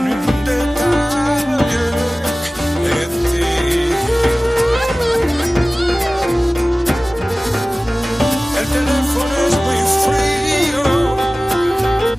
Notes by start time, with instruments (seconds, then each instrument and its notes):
Already playing: horsehead fiddle C4
0.11 pipa F3 C4, horsehead fiddle D4
0.27 pipa G3 D4, frame drum
0.45 horsehead fiddle D4
0.60 pipa G3 D4
0.76 pipa G3 D4, horsehead fiddle F4
0.92 pipa G3 D4, horsehead fiddle D4, frame drum
1.10 horsehead fiddle D4
1.25 pipa G3 D4, frame drum
1.44 horsehead fiddle C4
1.58 pipa G3 D4, horsehead fiddle A#3, frame drum
1.92 pipa G3 D4, frame drum
2.08 pipa G3 D4
2.24 pipa G3 D4, frame drum
2.59 pipa G3 D4, horsehead fiddle D4, frame drum
2.75 pipa G3 D4, horsehead fiddle F4
2.91 pipa C3 G3, frame drum
3.10 horsehead fiddle F4
3.24 pipa C3 G3
3.41 pipa C3 G3, horsehead fiddle G4
3.57 pipa C3 G3, horsehead fiddle F4, frame drum
3.91 pipa C3 G3, horsehead fiddle G4, frame drum
4.09 horsehead fiddle A#4
4.23 pipa C3 G3, frame drum
4.41 horsehead fiddle A#4
4.56 pipa C3 G3, frame drum
4.73 pipa C3 G3, horsehead fiddle C5
4.88 pipa C3 G3, horsehead fiddle A#4, frame drum
5.21 pipa C3 G3, horsehead fiddle D4, frame drum
5.38 pipa C3 G3, horsehead fiddle F4
5.55 pipa A#2 F3, frame drum
5.76 horsehead fiddle F4
5.88 pipa A#2 F3, frame drum
5.93 horsehead fiddle G4
6.05 pipa A#2 F3
6.22 pipa A#2 F3, horsehead fiddle F4, frame drum
6.55 pipa A#2 F3, horsehead fiddle F4, frame drum
6.88 pipa A#2 F3, horsehead fiddle G4, frame drum
6.96 horsehead fiddle A#4
7.04 horsehead fiddle G4
7.12 horsehead fiddle A#4
7.21 pipa A#2 F3, horsehead fiddle G4, frame drum
7.29 horsehead fiddle A#4
7.36 pipa A#2 F3, horsehead fiddle G4
7.44 horsehead fiddle A#4
7.52 pipa A#2 F3, horsehead fiddle G4, frame drum
7.87 pipa A#2 F3, horsehead fiddle A#3, frame drum
8.04 pipa A#2 F3
8.20 pipa G3 D4, horsehead fiddle C4, frame drum
8.37 horsehead fiddle D4
8.54 pipa G3 D4
8.70 pipa G3 D4, horsehead fiddle D4, frame drum
8.86 pipa G3 D4, horsehead fiddle C4, frame drum
9.03 horsehead fiddle D4
9.19 pipa G3 D4, frame drum
9.36 pipa G3 D4, horsehead fiddle F4
9.52 pipa G3 D4, horsehead fiddle G4, frame drum
9.85 pipa G3 D4
10.03 pipa G3 D4
10.18 pipa G3 D4, frame drum
10.51 pipa G3 D4, horsehead fiddle D4
10.67 pipa G3 D4, frame drum
10.84 pipa F3 C4, frame drum
10.88 horsehead fiddle F4
11.06 horsehead fiddle G4
11.18 pipa F3 C4
11.34 pipa F3 C4, horsehead fiddle G4, frame drum
11.51 pipa F3 C4, horsehead fiddle F4, frame drum
11.70 horsehead fiddle G4
11.83 pipa F3 C4, frame drum
11.99 pipa F3 C4, horsehead fiddle A#4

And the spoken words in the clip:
ni un detalle de ti. El teléfono es muy frío,